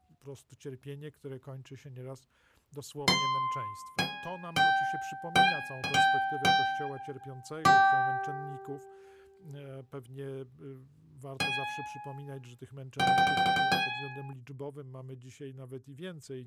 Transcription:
Already playing: F#5
0.09 F5
0.33 E5
0.57 D#5
3.08 C6
3.99 G#5
4.56 G5
5.36 G5
5.47 G#5
5.84 G#5
5.94 G5
6.45 G5
7.65 G4
11.40 G#5
12.99 G5
13.07 G5
13.18 G5
13.27 G5
13.37 G5
13.46 G5
13.56 G5
13.72 G#5

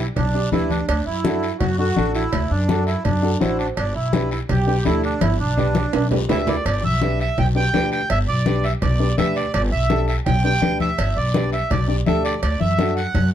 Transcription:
0.16 B1 D4, cowbell, high conga, low conga, long guiro
0.34 D4 G4 D5
0.52 D2 D4 E4 G4 B4, high conga, low conga, short guiro
0.70 D4, high conga, short guiro
0.88 D2 D4, cowbell, high conga, long guiro
1.06 F#2 E4
1.24 D4 F#4 A4, high conga, short guiro
1.43 short guiro
1.59 F#2 F#4, cowbell, high conga, low conga, long guiro
1.78 D4 F#4 A4
1.96 A1 D4 F#4 A4, high conga, short guiro
2.14 E4, short guiro
2.33 D2, cowbell, high conga, low conga, long guiro
2.50 F#2 D4
2.68 D4 F#4 A4, high conga, short guiro
2.86 E4, short guiro
3.04 F#2 D4, cowbell, high conga, low conga, long guiro
3.22 D4 F#4 A4
3.40 A1 D4 E4 F#4 C5, high conga, short guiro
3.59 D4, short guiro
3.77 G1 D4, cowbell, high conga, long guiro
3.95 B1 E4
4.13 D4 G4 B4, high conga, short guiro
4.31 E4, short guiro
4.49 B1 G4, cowbell, high conga, low conga, long guiro
4.67 D4 G4 B4
4.85 D2 D4 E4 G4 A4, high conga, short guiro
5.04 D4, short guiro
5.21 G1 E4, cowbell, high conga, long guiro
5.39 B1 D4
5.57 D4 G4 B4, low conga, short guiro
5.75 high conga, short guiro
5.93 B1, cowbell, high timbale, long guiro
6.11 D4 G4 B4, low conga, low timbale
6.29 D2 D4 E4 G4 B4 E5, low conga, low timbale, short guiro
6.47 E4 D5, low conga, low timbale, short guiro
6.65 G1 D5, cowbell, high conga, long guiro
6.83 B1 E5, high conga
7.02 D4 G4 B4, high conga, short guiro
7.20 E5, short guiro
7.38 B1 G5, cowbell, high conga, low conga, long guiro
7.55 D4 G4 B4 G5
7.74 D2 D4 G4 B4, high conga, low timbale, short guiro
7.92 G5, short guiro
8.10 G1 E5, cowbell, high conga, long guiro
8.28 B1 D5
8.46 D4 G4 B4, high conga, short guiro
8.64 E5, short guiro
8.82 B1 D5, cowbell, high conga, low conga, long guiro
8.99 D4 G4 B4
9.18 D2 D4 G4 B4 E5, high conga, low conga, short guiro
9.36 D5, short guiro
9.54 G1 D5, cowbell, high conga, long guiro
9.72 B1 E5
9.90 D4 G4 A4, high conga, short guiro
10.08 E5, short guiro
10.26 B1 G5, cowbell, high conga, low conga, long guiro
10.44 D4 G4 B4 G5
10.62 D2 D4 G4 B4, high conga, short guiro
10.80 E5, high conga, short guiro
10.98 G1, cowbell, high conga, long guiro
11.17 B1 D5
11.34 D4 G4 B4, high conga, short guiro
11.52 E5, short guiro
11.70 B1 D5, cowbell, high conga, low conga, long guiro
11.88 D4 G4 D5
12.06 D2 D4 G4 A4 E5, high conga, short guiro
12.25 D5, short guiro
12.42 D2 D5, cowbell, high conga, long guiro
12.60 F#2 E5, high conga
12.79 D4 F#4 A4, high conga, short guiro
12.96 F#5, short guiro
13.15 F#2, cowbell, high conga, low conga, long guiro

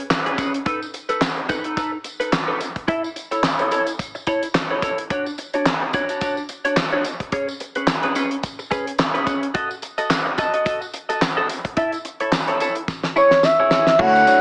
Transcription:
0.10 muted clean electric guitar stroke, snare, clap, tambourine
0.26 C#4 G#4 B4, closed hi-hat
0.38 C#4 G#4 B4, kick, closed hi-hat, tambourine
0.54 muted clean electric guitar stroke, closed hi-hat
0.66 D#4 A4 B4, kick, closed hi-hat
0.81 muted clean electric guitar stroke, tambourine
0.94 muted clean electric guitar stroke, closed hi-hat, tambourine
1.09 D#4 A4 B4, closed hi-hat, tambourine
1.21 snare, clap, tambourine
1.37 muted clean electric guitar stroke
1.49 D#4 A4 B4, kick, closed hi-hat, tambourine
1.64 D#4 A4 B4, closed hi-hat
1.76 D#4 A4 B4, kick, closed hi-hat, tambourine
1.92 muted clean electric guitar stroke
2.04 muted clean electric guitar stroke, closed hi-hat, tambourine
2.20 D#4 A4 B4, closed hi-hat, tambourine
2.32 muted clean electric guitar stroke, snare, clap, tambourine
2.48 D#4 A4 B4
2.60 muted clean electric guitar stroke, closed hi-hat, tambourine
2.76 muted clean electric guitar stroke, kick, closed hi-hat
2.88 E4 A4 E5, kick, closed hi-hat
3.04 muted clean electric guitar stroke, tambourine
3.16 muted clean electric guitar stroke, closed hi-hat, tambourine
3.31 E4 A4 C#5, closed hi-hat, tambourine
3.43 snare, clap, tambourine
3.59 E4 A4 C#5, closed hi-hat
3.71 E4 A4 C#5, closed hi-hat, tambourine
3.87 muted clean electric guitar stroke, closed hi-hat, tambourine
3.99 kick, closed hi-hat, tambourine
4.15 muted clean electric guitar stroke, tambourine
4.27 E4 A4 C#5, kick, closed hi-hat, tambourine
4.43 muted clean electric guitar stroke, closed hi-hat, tambourine
4.54 muted clean electric guitar stroke, snare, clap, tambourine
4.70 E4 A4 C#5
4.82 E4 A4 C#5, kick, closed hi-hat, tambourine
4.98 muted clean electric guitar stroke, closed hi-hat
5.10 D4 F#4 C#5, kick, closed hi-hat
5.26 muted clean electric guitar stroke, tambourine
5.38 muted clean electric guitar stroke, closed hi-hat, tambourine
5.54 D4 F#4 C#5, closed hi-hat
5.66 muted clean electric guitar stroke, snare, clap, tambourine
5.82 muted clean electric guitar stroke
5.93 D4 F#4 C#5, kick, closed hi-hat, tambourine
6.09 D4 F#4 C#5, closed hi-hat, tambourine
6.21 D4 F#4 C#5, kick, closed hi-hat, tambourine
6.37 muted clean electric guitar stroke, tambourine
6.49 muted clean electric guitar stroke, closed hi-hat, tambourine
6.65 D4 F#4 C#5, closed hi-hat
6.76 muted clean electric guitar stroke, snare, clap, tambourine
6.92 D4 F#4 C#5
7.04 muted clean electric guitar stroke, closed hi-hat, tambourine
7.20 muted clean electric guitar stroke, kick, closed hi-hat
7.32 C#4 G#4 C#5, kick, closed hi-hat
7.48 muted clean electric guitar stroke, tambourine
7.60 muted clean electric guitar stroke, closed hi-hat, tambourine
7.75 C#4 G#4 B4, closed hi-hat
7.87 muted clean electric guitar stroke, snare, clap, tambourine
8.03 C#4 G#4 B4, closed hi-hat
8.15 C#4 G#4 B4, closed hi-hat, tambourine
8.31 muted clean electric guitar stroke, closed hi-hat
8.43 kick, closed hi-hat, tambourine
8.59 muted clean electric guitar stroke, tambourine
8.71 C#4 G#4 B4, kick, closed hi-hat, tambourine
8.87 muted clean electric guitar stroke, closed hi-hat
8.98 muted clean electric guitar stroke, snare, clap, tambourine
9.14 C#4 G#4 B4, closed hi-hat
9.26 C#4 G#4 B4, kick, closed hi-hat, tambourine
9.42 muted clean electric guitar stroke, closed hi-hat
9.54 F#4 A4 D#5, kick, closed hi-hat
9.70 muted clean electric guitar stroke, tambourine
9.82 muted clean electric guitar stroke, closed hi-hat, tambourine
9.98 F#4 A4 D#5, closed hi-hat, tambourine
10.10 muted clean electric guitar stroke, snare, clap, tambourine
10.26 muted clean electric guitar stroke
10.38 F#4 A4 D#5, kick, closed hi-hat, tambourine
10.54 F#4 A4 D#5, closed hi-hat
10.65 F#4 A4 D#5, kick, closed hi-hat, tambourine
10.81 muted clean electric guitar stroke, tambourine
10.94 muted clean electric guitar stroke, closed hi-hat, tambourine
11.09 F#4 A4 D#5, closed hi-hat, tambourine
11.22 muted clean electric guitar stroke, snare, clap, tambourine
11.37 F#4 A4 D#5
11.49 muted clean electric guitar stroke, closed hi-hat, tambourine
11.65 muted clean electric guitar stroke, kick, closed hi-hat
11.77 E4 A4 E5, kick, closed hi-hat
11.92 muted clean electric guitar stroke, closed hi-hat, tambourine
12.05 muted clean electric guitar stroke, closed hi-hat, tambourine
12.20 E4 A4 C#5, closed hi-hat
12.32 muted clean electric guitar stroke, snare, clap, tambourine
12.48 E4 A4 C#5, closed hi-hat
12.60 E4 A4 C#5, closed hi-hat, tambourine
12.75 muted clean electric guitar stroke, closed hi-hat
12.88 kick, snare, tambourine
13.03 muted clean electric guitar stroke, snare, tambourine
13.16 E4 G#4 C#5, tambourine
13.31 muted clean electric guitar stroke, snare, tambourine
13.43 E5, muted clean electric guitar stroke, snare, tambourine
13.60 E4 G#4 C#5
13.71 E4 G#4 C#5, snare, tambourine
13.87 muted clean electric guitar stroke, snare
13.99 D2 D4 E4 F#4 A4 C#5 F#5, kick, crash
14.15 muted clean electric guitar stroke, tambourine
14.27 D4 F#4 C#5, closed hi-hat, tambourine

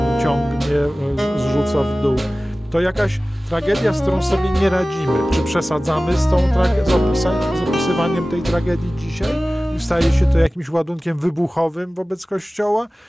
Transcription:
Already playing: C2 G#3 A#3 C4 D#4 F4 G4
0.60 snare, hi-hat pedal
0.85 G2
1.10 D#2
1.17 G#3
1.37 D#2 G#3 C4, brush sweep
1.41 F4
2.16 A1, snare, hi-hat pedal
2.95 G#1, brush sweep, snare
3.62 D4
3.74 C2, snare, hi-hat pedal
3.82 D#4
3.99 C#4
4.17 F4
4.29 snare
4.37 F#4
4.52 D#2, brush sweep, snare
4.62 G4
5.07 G#3 A#3 C4 D#4 G4
5.30 D#2, snare, hi-hat pedal
5.86 snare
5.95 F4
6.09 C2, brush sweep, snare
6.14 D#4
6.37 C4, snare
6.51 A#3
6.63 snare
6.73 G3
6.86 A#1 F#3 A#3 C4 D#4 F#4, snare, hi-hat pedal
6.93 G#3
7.12 C4
7.28 D#4
7.41 snare
7.52 F#4
7.65 F1 A3 C4 C#4 D#4 G4, brush sweep, snare
7.73 G4
8.44 A1, snare, hi-hat pedal
9.21 A#1, brush sweep, snare
9.27 D#4
9.79 A#3
9.99 C2, snare, hi-hat pedal
10.06 C#4

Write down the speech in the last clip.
ciągnie, e, zrzuca w dół. To jakaś tragedia, z którą sobie nie radzimy. Czy przesadzamy z, tą z, opisa- z opisywaniem tej tragedii dzisiaj? Staje się to jakimś ładunkiem wybuchowym wobec Kościoła?